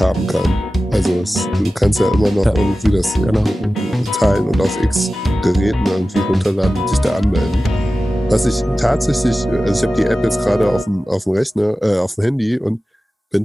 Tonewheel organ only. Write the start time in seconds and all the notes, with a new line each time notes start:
0.03 G#2
0.14 B2 F#3 A#3
0.44 G#2
0.63 F#3 A#3
0.74 B2 F#3 A#3
1.04 F#3 A#3
1.23 G#2
1.35 F#3 A#3
1.95 B2 F#3 A#3
2.26 F#3 A#3
2.43 G#2
2.54 B2 F#3 A#3
2.86 G#2
3.04 F#3 A#3
3.16 B2 F#3 A#3
3.46 F#3 A#3
3.64 G#2
3.76 F#3 A#3
4.36 B2 F#3 A#3
4.67 F#3 A#3
4.84 G#2
4.96 B2 F#3 A#3
5.27 G#2
5.44 F#3 A#3
5.55 B2 F#3 A#3
5.85 F#3 A#3
6.04 G#2
6.16 F#3 A#3
6.75 B2 F#3 A#3
7.06 F#3 A#3
7.24 G#2
7.36 B2 F#3 A#3
7.66 B2 F#3 A#3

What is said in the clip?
haben kann. Also es, du kannst ja immer noch Ja, irgendwie das genau. äh, teilen und auf X Geräten irgendwie runterladen und dich da anmelden. Was ich tatsächlich, also ich habe die App jetzt gerade auf dem, auf dem Rechner, äh, auf dem Handy und bin